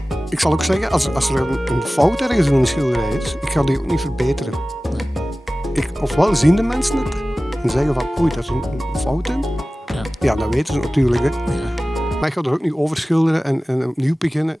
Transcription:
Already playing: G#1
0.10 D#3 G#3 C#4 F#4 G#4 D#5, kick, low conga, shaker
0.27 shaker
0.42 D#2 A#4 C#5, finger snap, cross-stick
0.58 D#3 G#3 C#4 F#4, low bongo, shaker
0.73 G#4, finger snap, kick, cross-stick, high bongo, shaker
0.90 C#2 C5 D#5, shaker
1.05 A#1 F3 A#3 C#4 G#4, low conga
1.22 A#4 C#5, shaker
1.37 F3 A#3 C#4 G#4 A#4 C#5, kick, low conga, shaker
1.53 shaker
1.67 F#4 A#4, finger snap, cross-stick, shaker
1.85 F3 A#3 C#4 G#4, low bongo, shaker
2.00 A#4 C#5, kick, high bongo, shaker
2.17 shaker
2.31 A#1 F3 A#3 C#4 G#4, low bongo
2.47 finger snap, cross-stick, shaker
2.63 F3 A#3 C#4 G#4 A#4 C#5 D#5, kick, low conga, shaker
2.80 shaker
2.95 F1 F#4 A#4, finger snap, cross-stick
3.11 F3 A#3 C#4 G#4, low bongo, shaker
3.25 finger snap, kick, cross-stick, high bongo, shaker
3.43 G#1 A#4 C#5, shaker
3.57 F3 A#3 C#4 G#4 A#4 C#5, low conga
3.75 G#1, shaker
3.89 A#1 F3 A#3 C#4 F4 G#4 A#4, kick, low conga, shaker
4.05 shaker
4.20 F4 G#4, finger snap, cross-stick, shaker
4.37 F3 A#3 C#4 G#4, shaker
4.53 A#4 C#5, kick, high bongo, shaker
4.69 shaker
4.84 C#2 F3 A#3 C#4 G#4, low bongo, shaker
5.00 finger snap, cross-stick, shaker
5.16 F3 A#3 C#4 G#4 A#4 D#5, kick, low conga, shaker
5.32 shaker
5.47 F1 A#4 C#5, finger snap, cross-stick, shaker
5.64 F3 A#3 C#4 G#4, low bongo, shaker
5.78 finger snap, kick, cross-stick, high bongo, shaker
5.95 F1 C5 D#5, shaker
6.10 F3 A#3 C#4 F4 G#4, finger snap, cross-stick, low bongo, low conga, shaker
6.27 D#1 A#4 C#5, shaker
6.42 F1 D#3 A3 C#4 F#4, kick, low conga, shaker
6.73 F4 G#4, finger snap, cross-stick, shaker
6.90 D#3 A3 C#4 F4 F#4 A4, shaker
7.06 A3 C#5, kick, high bongo, shaker
7.37 A1 D#3 A3 C#4 F#4 A4, kick, low bongo, shaker
7.52 F4, finger snap, cross-stick, shaker
7.68 F1 D#3 A3 C#4 F#4 A4 C5, kick, low conga, shaker
8.00 F4 A4, finger snap, cross-stick, shaker
8.16 D#1 D#3 A3 C#4 F4 F#4 A4, mid tom, low bongo, shaker
8.31 finger snap, cross-stick, high bongo, shaker
8.48 F1 A#4 C#5, mid tom
8.63 G#1 D#3 G#3 C#4 F#4, low bongo, low conga, shaker
8.80 A#4 C#5, shaker
8.95 D#3 G#3 C#4 F#4, kick, low conga, shaker
9.25 D#4 F#4, finger snap, cross-stick, shaker
9.43 D#3 G#3 C#4 F4 F#4 G#4, shaker
9.58 G#4 C#5, high bongo, shaker
9.89 G#1 D#3 G#3 C#4 F#4, kick, clap, low bongo, shaker
10.05 finger snap, cross-stick, shaker
10.21 C#2 D#3 G#3 C#4 F#4, kick, low conga, shaker
10.38 F#4 A#4
10.53 finger snap, cross-stick, shaker
10.69 G#1 D#3 G#3 C#4 F4 F#4 G#4, mid tom, low bongo, shaker
10.83 D#4 G#4, finger snap, cross-stick, high bongo, shaker
11.01 F#1, mid tom
11.15 A#1 F3 A#3 C#4 F4 G#4 A#4, clap, low bongo, low conga, shaker
11.32 A#4 C#5, shaker
11.47 F3 A#3 C#4 G#4, kick, swell, low conga, shaker
11.78 F4 G#4, finger snap, cross-stick, shaker
11.95 F3 A#3 C#4 F#4 G#4 A#4, shaker
12.11 A#4 D#5, kick, high bongo, shaker

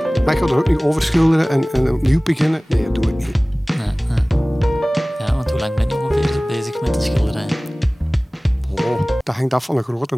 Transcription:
Already playing: F3 G3 A3 A#3 C4
0.05 C5
0.15 F3 A3 A#3 C4, kick, closed hi-hat
0.27 A#4
0.34 A1
0.48 closed hi-hat
0.66 kick
0.80 closed hi-hat
0.98 A1
1.12 snare, closed hi-hat
1.44 A4, closed hi-hat
1.63 closed hi-hat
1.75 G1, closed hi-hat
2.06 kick, closed hi-hat
2.39 snare, closed hi-hat
2.71 F3 A3 A#3 C4, kick, closed hi-hat
2.90 A#1
3.03 kick, closed hi-hat
3.23 snare
3.35 G1, kick, closed hi-hat
3.67 snare, closed hi-hat
3.86 G1
3.99 A#1, closed hi-hat
4.18 kick
4.31 C2 D#3 F3 A#3 D4, kick, closed hi-hat
4.62 A#4, kick, closed hi-hat
4.82 D5
4.95 snare, closed hi-hat
5.27 kick, closed hi-hat
5.46 D2 C5
5.60 closed hi-hat
5.78 kick
5.91 A#4, closed hi-hat
6.10 D2 G#4
6.23 snare, closed hi-hat
6.54 closed hi-hat
6.73 A#4, closed hi-hat
6.86 C2 D#3 F3 A#3 D4 C5, closed hi-hat
7.17 kick, closed hi-hat
7.49 snare, closed hi-hat
7.82 kick, closed hi-hat
8.01 D#2
8.14 kick, closed hi-hat
8.33 snare
8.45 C2, kick, closed hi-hat
8.77 A#4, snare, closed hi-hat
9.08 A#1 C5, closed hi-hat

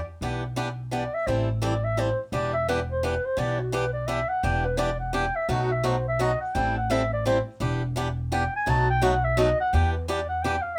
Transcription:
0.21 B1 E3 B3 D4 G4
0.56 E3 B3 D4 G4
0.91 E3 B3 D4 G4 D5
1.15 E5
1.27 A1 E3 G3 C4 E4 A4 C5
1.62 E3 G3 C4 E4 A4 D5
1.84 E5
1.97 E3 G3 C4 E4 A4 C5
2.32 E1 E3 B3 D4 G4 D5
2.54 E5
2.68 E3 B3 D4 G4 B4
2.92 C5
3.03 E3 B3 D4 G4 B4
3.26 C5
3.37 B1 E3 B3 D4 G4 D5
3.60 F#4
3.72 E3 B3 D4 G4 B4
3.94 D5
4.07 E3 B3 D4 G4 E5
4.29 F#5
4.43 E1 E3 B3 D4 G4 G5
4.65 B4
4.77 E3 B3 D4 G4 D5
5.00 F#5
5.13 E3 B3 D4 G4 G5
5.36 E5
5.49 B1 B2 F#3 A3 D#4 F#4 F#5
5.72 E5
5.84 B2 F#3 A3 D#4 F#4 C5
6.08 E5
6.19 B2 F#3 A3 D#4 F#4 D#5
6.41 F#5
6.54 A1 E3 G3 C4 E4 A4 G5
6.77 F#5
6.90 E3 G3 C4 E4 A4 E5
7.13 D5
7.25 E3 G3 C4 E4 A4 C5
7.60 E1 E3 B3 D4 G4
7.96 E3 B3 D4 G4
8.32 E3 B3 D4 G4 G5
8.56 G#5
8.66 B1 B2 F#3 A3 D#4 F#4 A5
8.90 G5
9.02 B2 F#3 A3 D#4 F#4 F#5
9.25 E5
9.37 B2 F#3 A3 D#4 F#4 D#5
9.61 F#5
9.73 E2 E3 B3 D4 G4 G5
9.93 B4
10.08 E3 B3 D4 G4 D5
10.29 F#5
10.43 E3 B3 D4 G4 G5
10.62 F5

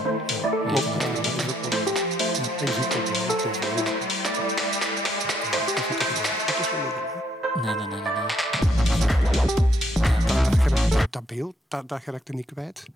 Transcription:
Already playing: riser
0.05 A3 E4 C5
0.29 open hi-hat
0.44 A3 E4 D5
0.53 A4
0.68 A4
0.77 open hi-hat
1.00 snare, shaker
1.16 shaker
1.24 open hi-hat
1.39 snare, shaker
1.49 shaker
1.63 shaker
1.72 A3 E4 C5, snare, open hi-hat
1.86 G4, shaker
1.96 snare, shaker
2.11 shaker
2.19 A3 E4 C5, open hi-hat
2.35 shaker
2.44 shaker
2.59 shaker
2.67 A3 E4 C5, snare, open hi-hat
2.82 shaker
2.91 snare, shaker
3.06 shaker
3.15 open hi-hat
3.29 A4, shaker
3.38 A4, shaker
3.54 shaker
3.62 A3 E4 C5, snare, open hi-hat
3.77 E4, shaker
3.86 A3 E4 C5, snare, shaker
4.01 shaker
4.10 open hi-hat
4.25 A3 E4 D5, snare, shaker
4.34 shaker
4.49 shaker
4.58 snare, open hi-hat
4.73 shaker
4.81 snare, shaker
4.97 shaker
5.05 snare, open hi-hat
5.20 shaker
5.29 snare, shaker
5.44 shaker
5.53 A3 E4 C5, snare, open hi-hat
5.68 G4, shaker
5.77 snare, shaker
5.91 E4, shaker
6.00 A3 E4 C5, snare, open hi-hat
6.16 shaker
6.24 snare, shaker
6.40 shaker
6.48 A3 E4 C5, snare, open hi-hat
6.63 shaker
7.43 A3 E4 C5
7.67 A3 E4 C5, swell
8.06 A3 E4 D5
8.29 snare
8.39 snare
8.53 snare
8.62 A1, kick, crash, ride, impact, shaker
8.78 shaker
8.86 open hi-hat, ride
9.01 ride, shaker
9.09 C2, kick, snare, clap, ride, shaker
9.25 shaker
9.34 open hi-hat, ride
9.48 G4, shaker
9.57 kick, ride, shaker
9.73 shaker
9.81 open hi-hat, ride
9.96 A1, shaker
10.04 kick, snare, clap, ride, shaker
10.20 shaker
10.29 C2, open hi-hat, ride
10.44 shaker
10.52 kick, ride, shaker
10.67 A1, shaker
10.77 open hi-hat, ride
10.91 A1 A4, snare, shaker
11.00 A4, kick, snare, clap, ride, shaker

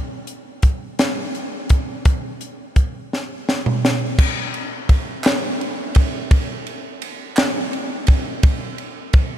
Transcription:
0.27 closed hi-hat
0.62 kick, closed hi-hat
0.99 snare, closed hi-hat
1.35 closed hi-hat
1.69 kick, closed hi-hat
2.05 kick, closed hi-hat
2.41 closed hi-hat
2.76 kick, closed hi-hat
3.13 snare
3.49 snare
3.66 mid tom
3.85 snare
4.19 kick, crash
4.54 ride
4.89 kick, ride
5.24 snare, clap, ride
5.61 ride
5.95 kick, ride
6.31 kick, ride
6.67 ride
7.02 ride
7.37 snare, clap, ride
7.73 ride
8.07 kick, ride
8.43 kick, ride
8.78 ride
9.13 kick, ride

